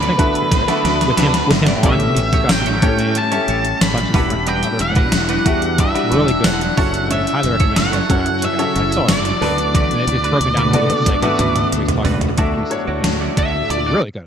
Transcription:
Already playing: D3 A3 B3 D4 F#4 A4 B4 D5
0.02 D4 F#4 B4 D5, closed hi-hat
0.18 D3 B3 D4 F#4 A4 B4 D5 E5, kick, closed hi-hat
0.35 muted clean electric guitar stroke, closed hi-hat
0.51 D3 A3 D4, muted clean electric guitar stroke, kick, snare, closed hi-hat
0.67 B3 D4 F#4 A4 B4 D5 E5, snare, closed hi-hat
0.84 D2 D4 F#4 B4 D5, snare, closed hi-hat
1.01 muted clean electric guitar stroke, snare, closed hi-hat
1.17 D2 D3 A3 D4 F#4 B4 D5 A5, snare, closed hi-hat
1.34 muted clean electric guitar stroke, snare, closed hi-hat
1.50 G1 E5, muted clean electric guitar stroke, snare, open hi-hat
1.66 D4 F#4 B4 D5, snare, closed hi-hat
1.82 A1 A2 E3 G3 A3 C#4 E4 G4 A4 C#5 E5, kick, closed hi-hat
2.00 muted clean electric guitar stroke, closed hi-hat
2.16 A1 E3 A3, muted clean electric guitar stroke, closed hi-hat
2.33 A3 E4 G4 C#5, kick, closed hi-hat
2.49 A1 G5, muted clean electric guitar stroke, snare, closed hi-hat, tambourine
2.66 A3 E4 G4 C#5, closed hi-hat
2.81 A2 A3 C#4 E4 G4 A4 C#5, kick, closed hi-hat
2.99 muted clean electric guitar stroke, closed hi-hat
3.15 A2 E3 A3 A5, muted clean electric guitar stroke, closed hi-hat
3.31 A3 C#4 E4 G4 A4 C#5 E5, closed hi-hat
3.48 A1 A3 E4 G4 C#5, closed hi-hat
3.65 muted clean electric guitar stroke, closed hi-hat
3.81 A1 A2 E3 A3 B5, muted clean electric guitar stroke, snare, closed hi-hat, tambourine
3.98 muted clean electric guitar stroke, closed hi-hat
4.13 E1 E3 G3 B3 D4 E4 F#4 G4 B4 E5, kick, open hi-hat
4.30 muted clean electric guitar stroke, closed hi-hat
4.47 G3 D4 F#4 B4 G5, closed hi-hat
4.63 muted clean electric guitar stroke, closed hi-hat
4.79 E1 B3 E4 F#5, muted clean electric guitar stroke, closed hi-hat
4.95 G3 D4 F#4 B4, kick, closed hi-hat
5.12 E1, muted clean electric guitar stroke, snare, closed hi-hat, tambourine
5.29 G3 D4 F#4 B4, closed hi-hat
5.45 E2 G3 D4 F#4 G4 B4 E5, kick, closed hi-hat
5.62 muted clean electric guitar stroke, closed hi-hat
5.78 E3 B3 E4 E5, muted clean electric guitar stroke, kick, closed hi-hat
5.95 G3 D4 F#4 G4 B4 E5 F#5, closed hi-hat
6.12 E1 G3 D4 F#4 B4, closed hi-hat
6.28 muted clean electric guitar stroke, closed hi-hat
6.44 E1 E3 B3 E4 F#5, muted clean electric guitar stroke, snare, closed hi-hat, tambourine
6.61 muted clean electric guitar stroke, closed hi-hat
6.77 F#1 C#3 F#3 C#4 E4 F#4 A4 C#5 E5, kick, open hi-hat
6.94 muted clean electric guitar stroke, closed hi-hat
7.11 C#4 E4 A4 C#5 E5, closed hi-hat
7.27 muted clean electric guitar stroke, closed hi-hat
7.43 F#1 C#4 F#4, muted clean electric guitar stroke, closed hi-hat
7.60 C#4 E4 A4 C#5, kick, closed hi-hat
7.76 F#1 F#5, muted clean electric guitar stroke, snare, closed hi-hat, tambourine
7.93 C#4 E4 A4 C#5, closed hi-hat
8.10 F#2 C#4 E4 F#4 A4 C#5 F#5, kick, closed hi-hat
8.26 muted clean electric guitar stroke, closed hi-hat
8.42 F#3 C#4 F#4 E5, muted clean electric guitar stroke, closed hi-hat
8.59 C#3 C#4 E4 F#4 A4 C#5 E5, closed hi-hat
8.75 F#1 C#4 E4 A4 C#5, closed hi-hat
8.92 muted clean electric guitar stroke, closed hi-hat
9.08 F#1 F#3 F#4 D5, muted clean electric guitar stroke, snare, closed hi-hat, tambourine
9.25 muted clean electric guitar stroke, closed hi-hat
9.41 D2 D3 A3 B3 D4 F#4 A4 B4 D5, open hi-hat
9.58 muted clean electric guitar stroke, closed hi-hat
9.75 A3 D4 F#4 B4 D5, kick, closed hi-hat, high tom
9.91 muted clean electric guitar stroke, closed hi-hat
10.07 D2 A3 D4, muted clean electric guitar stroke, closed hi-hat
10.24 A3 D4 F#4 B4, closed hi-hat
10.40 D2, muted clean electric guitar stroke, closed hi-hat
10.57 A3 D4 F#4 B4, closed hi-hat, mid tom
10.73 D3 A3 B3 D4 F#4 A4 B4 D5, closed hi-hat, mid tom
10.90 muted clean electric guitar stroke, closed hi-hat, mid tom
11.06 D3 A3 D4, muted clean electric guitar stroke, kick, closed hi-hat
11.22 A3 B3 D4 F#4 A4 B4 E5, closed hi-hat, mid tom
11.39 D2 A3 D4 F#4 B4, closed hi-hat, mid tom
11.56 muted clean electric guitar stroke, closed hi-hat, mid tom
11.72 D2 A3 D4, muted clean electric guitar stroke, closed hi-hat
11.88 muted clean electric guitar stroke, closed hi-hat, floor tom
12.05 C#2 A3 D4 F#4 B4, floor tom, open hi-hat
12.21 muted clean electric guitar stroke, closed hi-hat, floor tom
12.37 D2 D3 A3 D4 E4 F#4 A4 D5 E5, kick, closed hi-hat
12.55 muted clean electric guitar stroke
12.70 D4 F#4 A4 C#5, muted clean electric guitar stroke, closed hi-hat
12.87 D2 A3 E4 F#4 D5
13.04 D2, muted clean electric guitar stroke, snare, closed hi-hat
13.21 A3 E4 F#4 D5
13.37 D2 A3 E4 F#4 D5 E5, kick, closed hi-hat
13.54 muted clean electric guitar stroke
13.69 D2 D5, muted clean electric guitar stroke, closed hi-hat
13.87 A3 E4 F#4 D5

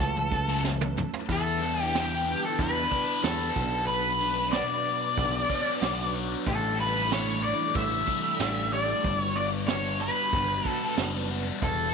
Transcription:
Already playing: F#3 A3 C#4 A4 B4
0.00 C#2
0.16 muted distorted electric guitar stroke, maracas
0.32 kick, closed hi-hat, maracas
0.48 F#2 C#3 F#3, maracas
0.64 snare, maracas
0.81 muted distorted electric guitar stroke, high tom, maracas
0.97 muted distorted electric guitar stroke, mid tom, maracas
1.13 floor tom, maracas
1.29 E2 E3 G3 B3 D4 E4 A4 B4, kick, crash, maracas
1.62 D4, closed hi-hat, maracas
1.79 G4, maracas
1.94 G4, snare, closed hi-hat, maracas
2.26 B3, closed hi-hat, maracas
2.43 A4, closed hi-hat, maracas
2.58 E2 D4 B4, kick, closed hi-hat, maracas
2.91 D5, kick, closed hi-hat, maracas
3.07 closed hi-hat, maracas
3.23 E2 G4 A4, snare, closed hi-hat, maracas
3.55 B1 B2 F#3, kick, closed hi-hat, maracas
3.73 closed hi-hat, maracas
3.87 B2 B4, closed hi-hat, maracas
4.20 D4, closed hi-hat, maracas
4.36 closed hi-hat, maracas
4.52 F#4 D5, snare, closed hi-hat, maracas
4.85 B3, closed hi-hat, maracas
5.01 closed hi-hat, maracas
5.17 B1 D4, kick, closed hi-hat, maracas
5.49 C#5, kick, closed hi-hat, maracas
5.67 maracas
5.82 B1 F#4, snare, closed hi-hat, maracas
6.14 C#5, closed hi-hat, maracas
6.31 closed hi-hat, maracas
6.46 A1 A2 G3 A3 E4 A4, kick, closed hi-hat, maracas
6.79 G3 B4, closed hi-hat, maracas
6.95 maracas
7.10 D4 C#5, snare, closed hi-hat, maracas
7.42 E3 D5, closed hi-hat, maracas
7.59 closed hi-hat, maracas
7.74 A1 G3 E5, kick, closed hi-hat, maracas
8.07 G4, kick, closed hi-hat, maracas
8.24 closed hi-hat, maracas
8.39 A1 D4, snare, closed hi-hat, maracas
8.72 G4 D5, closed hi-hat, maracas
8.88 closed hi-hat, maracas
9.04 G1 G3 B3 F#4 B4, kick, closed hi-hat, maracas
9.20 C#5
9.36 B3 D5, closed hi-hat, maracas
9.52 closed hi-hat, maracas
9.67 D4 C#5, snare, closed hi-hat, maracas
10.00 G3 B4, closed hi-hat, maracas
10.16 closed hi-hat
10.32 G1 B3, kick, closed hi-hat, maracas
10.64 F#4 A4, kick, closed hi-hat, maracas
10.83 maracas
10.97 F#1 D4, snare, closed hi-hat, maracas
11.29 F#4, closed hi-hat, maracas
11.46 closed hi-hat
11.61 E1 E3 G3 E4 A4, kick, closed hi-hat, maracas

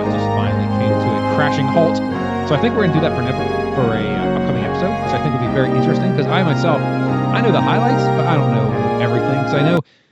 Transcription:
Already playing: G#1 G#2 G#3 D#4 C5
0.02 G#3 A#3 D#4 A#4 C5 D5 G5 A#5
0.43 D#2 G#3 C4 D#4 C5 G#5 C6
0.86 G3 G#3 D#4 C5
1.28 G#3
1.32 D#4 C5
1.74 G#3 D#4 C5
2.11 F#1 F#2 A#3 F#4 A#4 C#5 F#5 A#5
2.53 G#3 A#3 G#4 G#5
2.57 F#4 C#5 F5
2.75 F#3 F#4 D#5 F#5
2.94 C3 G#3 A#3 F4 F#4 G#4 C#5 D#5 F5 G#5
3.36 A#3 D#4 F#4 C#5
3.77 C#2 F#3 A#3 F#4 A#4 C#5 F#5
4.21 A#3 C#4 F#4 C5
4.61 G#3 A#3 C#4 F#4 G#4 C#5 F5 G#5
5.02 A#3 C#4 F#4 C#5 D#5
5.42 C2 C3 G3 D#4 G4 D#5 G5
5.84 G3 D#4 G4
5.88 C5
6.25 G3 G#3 C4 F4 G#4 F5 G#5
6.29 D#4 C5
6.45 A#3 A#4 G5 A#5
6.66 G#3 A#3 D#4 G#4 C5 F5 G#5
7.06 G2 A#3 D#4 A#4 D#5 G5 A#5
7.47 G3 D#4 C5 G5
7.88 G3 D#4 C5 F5
8.29 G3 G#3 D#4 C5 D#5
8.68 A#1 A#2 G#3 A#3 F4 G#4 D5 F5 G#5
8.72 A#2
9.10 A#3 C4 F5
9.14 D4 F4
9.52 D3 G3 A#3 G4 D#5 G5
9.56 D3 F4

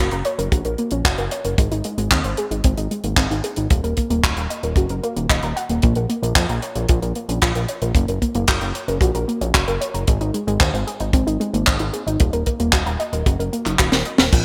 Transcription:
0.11 F#1 A#5, closed hi-hat
0.25 C#5, closed hi-hat
0.39 F#1 A#4, closed hi-hat
0.52 A#1 F#4, kick, closed hi-hat
0.65 A#1 A#4, closed hi-hat
0.78 A#3, closed hi-hat
0.91 A#1 C#4, closed hi-hat
1.05 F#1 F#4, kick, clap, closed hi-hat
1.18 F#1 A#4, closed hi-hat
1.31 C#5, closed hi-hat
1.45 F#1 A#4, closed hi-hat
1.58 G#1 G#3, kick, closed hi-hat
1.71 G#1 D#4, closed hi-hat
1.84 G#3, closed hi-hat
1.98 G#1 G#3, closed hi-hat
2.11 D#2 C4, kick, clap, closed hi-hat
2.24 G#1 C5, closed hi-hat
2.37 G#4, closed hi-hat
2.51 G#1 D#4, closed hi-hat
2.64 G#1 C4, kick, closed hi-hat
2.77 G#1 D#4, closed hi-hat
2.91 G#3, closed hi-hat
3.04 G#1 A#3, closed hi-hat
3.17 G#1 C4, kick, clap, closed hi-hat
3.31 G#1 D#4, closed hi-hat
3.44 G#4, closed hi-hat
3.56 G#1 D#4, closed hi-hat
3.70 D#1 A#3, kick, closed hi-hat
3.84 D#1 A#4, closed hi-hat
3.97 A#3, kick, closed hi-hat
4.10 D#1 A#3, closed hi-hat
4.24 D#1 F#4, kick, clap, closed hi-hat
4.37 D#1 A#5, closed hi-hat
4.50 D#5, closed hi-hat
4.63 D#1 A#4, closed hi-hat
4.76 F#1 F#4, kick, closed hi-hat
4.89 F#1 A#4, closed hi-hat
5.03 A#3, closed hi-hat
5.16 D#1 A#3, closed hi-hat
5.30 D#1 D#5, kick, clap, closed hi-hat
5.43 D#1 A#5, closed hi-hat
5.56 F#5, closed hi-hat
5.69 D#1 A#3, closed hi-hat
5.82 A#1 A#3, kick, closed hi-hat
5.95 A#1 A#4, closed hi-hat
6.09 A#3, closed hi-hat
6.23 A#1 A#3, closed hi-hat
6.35 F2 F4, kick, clap, closed hi-hat
6.49 A#1 A#5, closed hi-hat
6.62 C#5, closed hi-hat
6.75 A#1 A#4, closed hi-hat
6.89 A#1 F4, kick, closed hi-hat
7.02 A#1 A#4, closed hi-hat
7.15 A#3, closed hi-hat
7.29 A#1 C#4, closed hi-hat
7.42 A#1 F4, kick, clap, closed hi-hat
7.55 A#1 A#4, closed hi-hat
7.68 C#5, closed hi-hat
7.82 A#1 A#4, closed hi-hat
7.95 F#1 A#3, kick, closed hi-hat
8.08 F#1 A#4, closed hi-hat
8.22 A#3, kick, closed hi-hat
8.35 F#1 A#3, closed hi-hat
8.48 F#1 F#4, kick, clap, closed hi-hat
8.61 F#1 A#5, closed hi-hat
8.75 C#5, closed hi-hat
8.88 F#1 A#4, closed hi-hat
9.01 A#1 F#4, kick, closed hi-hat
9.15 A#1 A#4, closed hi-hat
9.28 A#3, closed hi-hat
9.41 A#1 C#4, closed hi-hat
9.54 F#1 F#4, kick, clap, closed hi-hat
9.68 F#1 A#4, closed hi-hat
9.81 C#5, closed hi-hat
9.94 F#1 A#4, closed hi-hat
10.07 G#1 G#3, kick, closed hi-hat
10.21 G#1 D#4, closed hi-hat
10.34 G#3, closed hi-hat
10.47 G#1 G#3, closed hi-hat
10.60 D#2 C4, kick, clap, closed hi-hat
10.74 G#1 C5, closed hi-hat
10.87 G#4, closed hi-hat
11.00 G#1 D#4, closed hi-hat
11.13 G#1 C4, kick, closed hi-hat
11.27 G#1 D#4, closed hi-hat
11.40 G#3, closed hi-hat
11.53 G#1 A#3, closed hi-hat
11.67 G#1 C4, kick, clap, closed hi-hat
11.79 G#1 D#4, closed hi-hat
11.93 G#4, closed hi-hat
12.07 G#1 D#4, closed hi-hat
12.20 D#1 A#3, kick, closed hi-hat
12.33 D#1 A#4, closed hi-hat
12.46 A#3, kick, closed hi-hat
12.60 D#1 A#3, closed hi-hat
12.73 D#1 F#4, kick, clap, closed hi-hat
12.86 D#1 A#5, closed hi-hat
13.00 D#5, closed hi-hat
13.13 D#1 A#4, closed hi-hat
13.26 F#1 F#4, kick, closed hi-hat
13.39 F#1 A#4, closed hi-hat
13.53 A#3, closed hi-hat
13.66 F#1 D#4, clap, closed hi-hat
13.79 D#1 F#4, kick, clap, closed hi-hat
13.92 D#1 A#4, snare, closed hi-hat
14.05 D#5, closed hi-hat
14.18 D#1 A#4, snare, closed hi-hat
14.32 A#1, kick, closed hi-hat, crash

